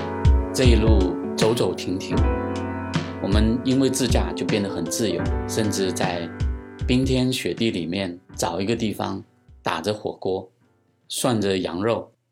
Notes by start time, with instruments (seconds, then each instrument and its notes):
Already playing: upright piano F#2 A3 C#4 E4 G#4 B4
0.25 kick, closed hi-hat
0.63 kick, closed hi-hat
0.86 tine electric piano E4 C#5, kick
1.01 tine electric piano C#4 A4, closed hi-hat
1.23 tine electric piano A3 F#4
1.41 finger snap, snare, closed hi-hat
1.78 closed hi-hat
2.11 upright piano F#2 A3
2.16 upright piano C4 E4, kick, closed hi-hat
2.21 upright piano F#4 B4
2.56 closed hi-hat
2.94 finger snap, snare, closed hi-hat
3.32 kick, closed hi-hat
3.71 closed hi-hat
4.09 tine electric piano A3 F#4, kick, closed hi-hat
4.31 tine electric piano C4 A4
4.49 tine electric piano D4 B4, finger snap, snare, closed hi-hat
4.70 tine electric piano C4 A4
4.86 tine electric piano E4 C5, closed hi-hat
5.10 tine electric piano F#4 D5
5.19 upright piano G2 B3
5.25 upright piano D4 F#4, kick, closed hi-hat
5.31 upright piano A4
5.64 closed hi-hat
6.02 finger snap, snare, closed hi-hat
6.40 kick, closed hi-hat
6.79 kick, closed hi-hat
7.03 kick
7.17 closed hi-hat
7.57 finger snap, snare, closed hi-hat
7.94 closed hi-hat
8.29 upright piano G2 B3
8.34 upright piano D4, kick, closed hi-hat
8.39 upright piano F#4 A4
8.72 kick, closed hi-hat
9.10 finger snap, snare, closed hi-hat
9.48 kick, closed hi-hat
9.87 closed hi-hat
10.24 closed hi-hat
10.61 upright piano G2 A#3 C4 D4, closed hi-hat
10.66 upright piano F4 A4
10.88 snare
11.01 snare, closed hi-hat
11.27 snare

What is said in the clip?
这一路走走停停，我们因为自驾就变得很自由，甚至在冰天雪地里面找一个地方打着火锅，涮着羊肉，